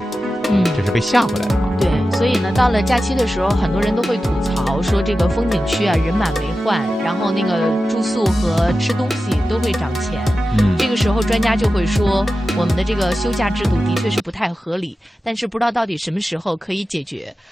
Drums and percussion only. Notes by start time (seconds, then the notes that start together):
0.12 closed hi-hat
0.44 cross-stick, snare, closed hi-hat
0.66 snare
0.86 closed hi-hat
1.08 closed hi-hat
1.15 closed hi-hat
1.22 closed hi-hat
1.29 closed hi-hat
1.36 closed hi-hat
1.43 closed hi-hat
1.50 kick, closed hi-hat
1.81 kick, closed hi-hat
2.13 cross-stick, closed hi-hat
2.35 snare
2.55 kick, closed hi-hat
2.87 closed hi-hat
2.98 cross-stick, closed hi-hat
3.19 closed hi-hat
3.50 kick, closed hi-hat
3.82 cross-stick, closed hi-hat
4.04 snare
4.25 kick, closed hi-hat
4.46 closed hi-hat
4.56 closed hi-hat
4.67 cross-stick, closed hi-hat
4.88 kick, closed hi-hat
5.20 kick, closed hi-hat
5.51 cross-stick, closed hi-hat
5.73 snare
5.94 kick, closed hi-hat
6.25 closed hi-hat
6.36 cross-stick, closed hi-hat
8.26 kick, closed hi-hat, crash
8.58 kick, closed hi-hat
8.89 cross-stick, closed hi-hat
9.11 snare
9.32 kick, closed hi-hat
9.63 closed hi-hat
9.74 cross-stick, closed hi-hat
9.95 closed hi-hat
10.27 kick, closed hi-hat
10.58 cross-stick, closed hi-hat
10.80 snare
11.01 kick, closed hi-hat
11.22 closed hi-hat
11.33 closed hi-hat
11.43 cross-stick, closed hi-hat
11.64 kick, closed hi-hat
11.96 kick, closed hi-hat
12.28 cross-stick, closed hi-hat
12.49 snare
12.70 kick, closed hi-hat
13.02 closed hi-hat
13.12 cross-stick, closed hi-hat
13.33 closed hi-hat
13.65 kick, closed hi-hat
13.97 cross-stick, snare, closed hi-hat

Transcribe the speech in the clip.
啊嗯这是被吓回来的啊。对，所以呢，到了假期的时候，很多人都会吐槽说，这个风景区啊人满为患，然后那个住宿和吃东西都会涨钱。嗯，这个时候，专家就会说，我们的这个休假制度的确是不太合理，但是不知道到底什么时候可以解决。